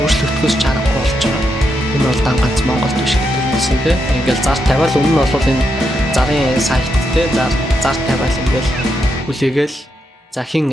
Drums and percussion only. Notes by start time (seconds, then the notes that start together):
0.10 kick, crash
0.28 crash
0.47 snare, crash
0.67 kick, crash
0.85 kick, crash
1.05 kick, crash
1.23 snare, crash
1.42 kick, crash
1.61 kick, crash
1.81 crash
2.00 snare, crash
2.19 kick, crash
2.38 kick, crash
2.57 kick, crash
2.77 snare
2.96 snare
3.14 kick, crash
3.33 crash
3.52 snare, crash
3.71 kick, crash
3.90 kick, crash
4.09 kick, crash
4.28 snare, crash
4.47 kick, crash
4.66 kick, crash
4.84 crash
5.03 snare, crash
5.23 kick, crash
5.42 kick, crash
5.61 kick, crash
5.80 snare, crash
5.99 kick, crash
6.18 kick, crash
6.37 crash
6.56 snare, crash
6.75 kick, crash
6.94 kick, crash
7.13 kick, crash
7.32 snare, crash
7.51 kick, crash
7.70 kick, crash
7.90 crash
8.08 snare, crash
8.28 kick, crash
8.46 kick, crash
8.65 kick, crash
8.84 snare, crash
9.03 kick, crash